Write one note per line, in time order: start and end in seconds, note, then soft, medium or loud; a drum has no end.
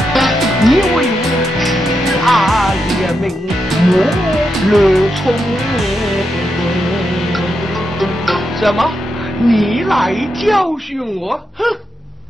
0.00 0.14 A1 loud
0.00 0.18 D3 medium
0.00 0.81 F#3 medium
0.00 0.10 A3 soft
0.00 0.17 A3 medium
0.00 0.19 A3 loud
0.00 0.19 D4 loud
0.00 0.19 F#4 loud
0.00 0.31 F#5 medium
0.08 0.19 A3 soft
0.08 0.20 D4 medium
0.08 0.19 F#4 medium
0.19 0.50 A1 medium
0.19 0.39 D3 medium
0.19 0.39 E3 medium
0.19 0.39 A3 medium
0.19 0.40 A3 medium
0.19 0.40 D4 medium
0.19 0.39 F#4 medium
0.19 0.40 F#4 medium
0.19 closed hi-hat medium
0.29 0.62 E5 loud
0.39 0.50 D3 medium
0.39 0.80 D3 medium
0.39 0.51 E3 medium
0.39 0.51 A3 medium
0.39 0.81 A3 medium
0.39 0.51 D4 loud
0.39 0.81 D4 medium
0.39 0.49 F#4 medium
0.39 0.82 F#4 medium
0.39 snare loud
0.39 closed hi-hat loud
0.39 tambourine medium
0.39 tambourine loud
0.50 0.75 B1 loud
0.50 0.73 A3 soft
0.50 0.72 D4 medium
0.50 0.70 F#4 medium
0.61 0.82 E4 medium
0.61 2.23 B4 medium
0.61 kick medium
0.61 closed hi-hat medium
0.71 0.82 A3 soft
0.71 0.83 D4 medium
0.71 0.82 F#4 medium
0.81 1.02 E2 medium
0.81 0.98 E2 loud
0.81 1.84 E2 medium
0.81 1.03 B2 medium
0.81 1.84 B2 medium
0.81 1.00 E3 medium
0.81 1.85 E3 medium
0.81 1.02 G3 medium
0.81 1.85 G3 loud
0.81 1.02 B3 medium
0.81 1.85 B3 loud
0.81 1.03 E4 loud
0.81 closed hi-hat loud
0.85 1.85 G4 loud
1.01 2.06 B2 medium
1.01 1.21 E3 medium
1.01 1.22 G3 medium
1.01 1.22 B3 medium
1.01 1.22 E4 medium
1.01 closed hi-hat medium
1.22 1.43 E2 medium
1.22 1.40 E2 medium
1.22 1.43 B2 medium
1.22 1.42 E3 medium
1.22 1.62 E3 medium
1.22 1.43 G3 loud
1.22 1.44 B3 medium
1.22 1.44 E4 loud
1.22 closed hi-hat loud
1.22 tambourine loud
1.22 tambourine medium
1.43 1.54 E3 medium
1.43 1.82 G3 medium
1.43 1.54 G3 medium
1.43 1.54 B3 medium
1.43 1.52 E4 medium
1.43 closed hi-hat medium
1.53 1.79 B1 loud
1.53 1.76 E3 medium
1.53 1.76 G3 medium
1.53 1.75 B3 medium
1.53 1.74 E4 medium
1.63 2.45 E3 medium
1.63 closed hi-hat loud
1.76 1.84 E3 soft
1.76 1.85 G3 medium
1.76 1.86 B3 medium
1.76 1.85 E4 medium
1.85 2.17 B1 medium
1.85 2.04 E2 medium
1.85 2.05 B2 medium
1.85 2.05 E3 medium
1.85 2.06 G3 medium
1.85 2.05 G3 medium
1.85 2.05 B3 medium
1.85 2.06 B3 medium
1.85 2.06 E4 medium
1.85 2.05 G4 medium
1.85 closed hi-hat medium
2.05 2.46 E2 medium
2.05 2.16 E2 medium
2.05 2.16 B2 medium
2.05 2.46 B2 medium
2.05 2.16 E3 loud
2.05 2.46 E3 medium
2.05 2.16 G3 loud
2.05 2.47 G3 medium
2.05 2.15 B3 loud
2.05 2.47 B3 medium
2.05 2.14 E4 loud
2.05 2.47 G4 medium
2.05 closed hi-hat loud
2.05 tambourine loud
2.15 2.40 E3 loud
2.15 2.37 E3 medium
2.15 2.37 G3 soft
2.15 2.35 B3 medium
2.15 2.34 E4 medium
2.24 2.46 E4 medium
2.28 closed hi-hat medium
2.36 2.48 E3 soft
2.36 2.48 G3 medium
2.36 2.47 B3 medium
2.36 2.46 E4 medium
2.47 2.66 E1 medium
2.47 2.66 E2 medium
2.47 2.67 B2 loud
2.47 2.68 E3 medium
2.47 2.68 E4 medium
2.47 kick loud
2.47 closed hi-hat medium
2.47 crash medium
2.67 3.06 G1 medium
2.67 3.08 G2 medium
2.67 3.08 D3 medium
2.67 3.09 G3 medium
2.67 2.89 D4 medium
2.67 kick medium
2.67 closed hi-hat medium
2.89 3.10 E4 medium
2.89 snare medium
2.89 closed hi-hat medium
2.89 tambourine medium
3.09 3.29 E1 medium
3.09 3.26 E2 medium
3.09 3.26 B2 medium
3.09 3.50 G4 medium
3.09 closed hi-hat medium
3.29 closed hi-hat medium
3.50 3.70 B1 medium
3.50 3.70 B2 medium
3.50 3.70 F#3 medium
3.50 3.71 B3 medium
3.50 3.92 A4 medium
3.50 kick medium
3.50 closed hi-hat soft
3.70 4.29 A1 medium
3.70 4.32 A2 medium
3.70 4.33 E3 medium
3.70 4.33 A3 medium
3.70 snare loud
3.70 closed hi-hat medium
3.70 tambourine medium
3.92 4.13 G4 medium
3.92 closed hi-hat medium
4.12 5.34 E4 medium
4.12 kick loud
4.12 closed hi-hat medium
4.33 4.72 E1 medium
4.33 4.74 E2 medium
4.33 4.74 B2 medium
4.33 4.74 E3 medium
4.33 kick medium
4.33 closed hi-hat medium
4.54 snare medium
4.54 closed hi-hat medium
4.54 tambourine medium
4.75 5.54 G1 medium
4.75 5.57 G2 medium
4.75 5.57 D3 medium
4.75 5.58 G3 medium
4.75 kick medium
4.75 closed hi-hat medium
4.96 closed hi-hat medium
5.16 closed hi-hat medium
5.38 snare medium
5.38 closed hi-hat medium
5.48 high tom soft
5.58 5.77 A1 medium
5.58 5.78 A2 medium
5.58 5.78 E3 medium
5.58 5.79 A3 medium
5.58 closed hi-hat soft
5.58 mid tom medium
5.68 floor tom medium
5.78 10.53 E1 medium
5.78 10.56 E2 medium
5.78 10.57 B2 medium
5.78 10.58 E3 medium
5.78 10.58 G3 medium
5.78 10.59 B3 medium
5.78 10.60 E4 medium
5.78 10.58 G4 medium
5.78 kick medium
5.78 crash medium
6.01 6.20 A4 medium
6.20 6.40 B4 medium
6.41 6.61 A4 medium
6.62 6.82 G4 medium
6.84 7.03 A4 medium
7.05 7.24 B4 medium
7.26 7.45 A4 medium
7.47 7.66 G4 medium
7.68 7.87 A4 medium
7.88 8.07 B4 medium
8.10 8.28 A4 medium
8.28 8.48 G4 medium
8.50 9.87 E4 medium